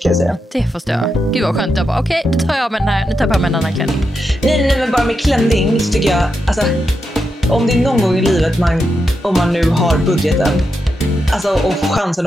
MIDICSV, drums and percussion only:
0, 0, Header, 1, 2, 480
1, 0, Start_track
1, 0, Tempo, 547445
1, 1007, Time_signature, 4, 2, 24, 8
1, 10502, End_track
2, 0, Start_track
2, 0, Title_t, "Drums"
2, 2926, Note_on_c, 9, 51, 68
2, 2928, Note_on_c, 9, 36, 89
2, 3014, Note_off_c, 9, 51, 0
2, 3016, Note_off_c, 9, 36, 0
2, 3166, Note_on_c, 9, 44, 73
2, 3166, Note_on_c, 9, 51, 52
2, 3254, Note_off_c, 9, 44, 0
2, 3254, Note_off_c, 9, 51, 0
2, 3402, Note_on_c, 9, 51, 71
2, 3406, Note_on_c, 9, 38, 93
2, 3490, Note_off_c, 9, 51, 0
2, 3494, Note_off_c, 9, 38, 0
2, 3528, Note_on_c, 9, 36, 64
2, 3615, Note_off_c, 9, 36, 0
2, 3643, Note_on_c, 9, 44, 74
2, 3643, Note_on_c, 9, 51, 51
2, 3730, Note_off_c, 9, 44, 0
2, 3730, Note_off_c, 9, 51, 0
2, 3765, Note_on_c, 9, 36, 74
2, 3853, Note_off_c, 9, 36, 0
2, 3881, Note_on_c, 9, 51, 74
2, 3968, Note_off_c, 9, 51, 0
2, 4119, Note_on_c, 9, 44, 71
2, 4119, Note_on_c, 9, 51, 53
2, 4122, Note_on_c, 9, 36, 75
2, 4207, Note_off_c, 9, 44, 0
2, 4207, Note_off_c, 9, 51, 0
2, 4210, Note_off_c, 9, 36, 0
2, 4248, Note_on_c, 9, 38, 26
2, 4335, Note_off_c, 9, 38, 0
2, 4359, Note_on_c, 9, 51, 69
2, 4363, Note_on_c, 9, 38, 92
2, 4447, Note_off_c, 9, 51, 0
2, 4451, Note_off_c, 9, 38, 0
2, 4600, Note_on_c, 9, 36, 69
2, 4600, Note_on_c, 9, 44, 72
2, 4600, Note_on_c, 9, 51, 55
2, 4687, Note_off_c, 9, 36, 0
2, 4688, Note_off_c, 9, 44, 0
2, 4688, Note_off_c, 9, 51, 0
2, 4718, Note_on_c, 9, 51, 54
2, 4722, Note_on_c, 9, 38, 27
2, 4805, Note_off_c, 9, 51, 0
2, 4810, Note_off_c, 9, 38, 0
2, 4833, Note_on_c, 9, 51, 70
2, 4838, Note_on_c, 9, 36, 91
2, 4921, Note_off_c, 9, 51, 0
2, 4926, Note_off_c, 9, 36, 0
2, 4965, Note_on_c, 9, 38, 28
2, 5052, Note_off_c, 9, 38, 0
2, 5077, Note_on_c, 9, 44, 74
2, 5077, Note_on_c, 9, 51, 59
2, 5165, Note_off_c, 9, 44, 0
2, 5165, Note_off_c, 9, 51, 0
2, 5197, Note_on_c, 9, 51, 55
2, 5199, Note_on_c, 9, 36, 55
2, 5284, Note_off_c, 9, 51, 0
2, 5287, Note_off_c, 9, 36, 0
2, 5316, Note_on_c, 9, 51, 77
2, 5321, Note_on_c, 9, 38, 92
2, 5404, Note_off_c, 9, 51, 0
2, 5408, Note_off_c, 9, 38, 0
2, 5439, Note_on_c, 9, 36, 64
2, 5442, Note_on_c, 9, 38, 26
2, 5526, Note_off_c, 9, 36, 0
2, 5529, Note_off_c, 9, 38, 0
2, 5554, Note_on_c, 9, 44, 71
2, 5554, Note_on_c, 9, 51, 54
2, 5642, Note_off_c, 9, 44, 0
2, 5642, Note_off_c, 9, 51, 0
2, 5678, Note_on_c, 9, 36, 74
2, 5765, Note_off_c, 9, 36, 0
2, 5794, Note_on_c, 9, 51, 71
2, 5882, Note_off_c, 9, 51, 0
2, 6034, Note_on_c, 9, 44, 73
2, 6034, Note_on_c, 9, 51, 51
2, 6036, Note_on_c, 9, 36, 70
2, 6122, Note_off_c, 9, 44, 0
2, 6122, Note_off_c, 9, 51, 0
2, 6123, Note_off_c, 9, 36, 0
2, 6161, Note_on_c, 9, 51, 49
2, 6165, Note_on_c, 9, 38, 27
2, 6248, Note_off_c, 9, 51, 0
2, 6253, Note_off_c, 9, 38, 0
2, 6274, Note_on_c, 9, 51, 67
2, 6278, Note_on_c, 9, 38, 90
2, 6362, Note_off_c, 9, 51, 0
2, 6366, Note_off_c, 9, 38, 0
2, 6516, Note_on_c, 9, 36, 86
2, 6516, Note_on_c, 9, 44, 69
2, 6516, Note_on_c, 9, 51, 54
2, 6603, Note_off_c, 9, 44, 0
2, 6603, Note_off_c, 9, 51, 0
2, 6604, Note_off_c, 9, 36, 0
2, 6643, Note_on_c, 9, 38, 29
2, 6731, Note_off_c, 9, 38, 0
2, 6757, Note_on_c, 9, 51, 64
2, 6845, Note_off_c, 9, 51, 0
2, 6997, Note_on_c, 9, 44, 74
2, 6997, Note_on_c, 9, 51, 52
2, 7085, Note_off_c, 9, 44, 0
2, 7085, Note_off_c, 9, 51, 0
2, 7237, Note_on_c, 9, 51, 72
2, 7241, Note_on_c, 9, 38, 97
2, 7325, Note_off_c, 9, 51, 0
2, 7329, Note_off_c, 9, 38, 0
2, 7360, Note_on_c, 9, 36, 63
2, 7365, Note_on_c, 9, 38, 27
2, 7448, Note_off_c, 9, 36, 0
2, 7452, Note_off_c, 9, 38, 0
2, 7479, Note_on_c, 9, 44, 73
2, 7479, Note_on_c, 9, 51, 51
2, 7567, Note_off_c, 9, 44, 0
2, 7567, Note_off_c, 9, 51, 0
2, 7601, Note_on_c, 9, 36, 75
2, 7689, Note_off_c, 9, 36, 0
2, 7716, Note_on_c, 9, 51, 68
2, 7804, Note_off_c, 9, 51, 0
2, 7958, Note_on_c, 9, 44, 70
2, 7958, Note_on_c, 9, 51, 50
2, 7959, Note_on_c, 9, 36, 70
2, 8046, Note_off_c, 9, 44, 0
2, 8046, Note_off_c, 9, 51, 0
2, 8047, Note_off_c, 9, 36, 0
2, 8199, Note_on_c, 9, 51, 64
2, 8203, Note_on_c, 9, 38, 87
2, 8287, Note_off_c, 9, 51, 0
2, 8291, Note_off_c, 9, 38, 0
2, 8329, Note_on_c, 9, 38, 27
2, 8417, Note_off_c, 9, 38, 0
2, 8442, Note_on_c, 9, 36, 70
2, 8443, Note_on_c, 9, 44, 70
2, 8443, Note_on_c, 9, 51, 53
2, 8529, Note_off_c, 9, 36, 0
2, 8531, Note_off_c, 9, 44, 0
2, 8531, Note_off_c, 9, 51, 0
2, 8563, Note_on_c, 9, 51, 55
2, 8651, Note_off_c, 9, 51, 0
2, 8682, Note_on_c, 9, 36, 95
2, 8684, Note_on_c, 9, 51, 67
2, 8770, Note_off_c, 9, 36, 0
2, 8772, Note_off_c, 9, 51, 0
2, 8811, Note_on_c, 9, 38, 26
2, 8899, Note_off_c, 9, 38, 0
2, 8923, Note_on_c, 9, 44, 73
2, 8923, Note_on_c, 9, 51, 56
2, 9011, Note_off_c, 9, 44, 0
2, 9011, Note_off_c, 9, 51, 0
2, 9045, Note_on_c, 9, 36, 59
2, 9046, Note_on_c, 9, 51, 52
2, 9133, Note_off_c, 9, 36, 0
2, 9133, Note_off_c, 9, 51, 0
2, 9164, Note_on_c, 9, 51, 74
2, 9168, Note_on_c, 9, 38, 98
2, 9251, Note_off_c, 9, 51, 0
2, 9256, Note_off_c, 9, 38, 0
2, 9287, Note_on_c, 9, 36, 68
2, 9293, Note_on_c, 9, 38, 26
2, 9374, Note_off_c, 9, 36, 0
2, 9381, Note_off_c, 9, 38, 0
2, 9408, Note_on_c, 9, 44, 72
2, 9408, Note_on_c, 9, 51, 58
2, 9496, Note_off_c, 9, 44, 0
2, 9496, Note_off_c, 9, 51, 0
2, 9527, Note_on_c, 9, 36, 76
2, 9615, Note_off_c, 9, 36, 0
2, 9650, Note_on_c, 9, 51, 81
2, 9737, Note_off_c, 9, 51, 0
2, 9887, Note_on_c, 9, 36, 70
2, 9889, Note_on_c, 9, 44, 73
2, 9889, Note_on_c, 9, 51, 54
2, 9975, Note_off_c, 9, 36, 0
2, 9977, Note_off_c, 9, 44, 0
2, 9977, Note_off_c, 9, 51, 0
2, 10012, Note_on_c, 9, 51, 53
2, 10100, Note_off_c, 9, 51, 0
2, 10134, Note_on_c, 9, 38, 50
2, 10222, Note_off_c, 9, 38, 0
2, 10253, Note_on_c, 9, 38, 50
2, 10341, Note_off_c, 9, 38, 0
2, 10366, Note_on_c, 9, 44, 73
2, 10371, Note_on_c, 9, 38, 73
2, 10454, Note_off_c, 9, 44, 0
2, 10459, Note_off_c, 9, 38, 0
2, 10502, End_track
0, 0, End_of_file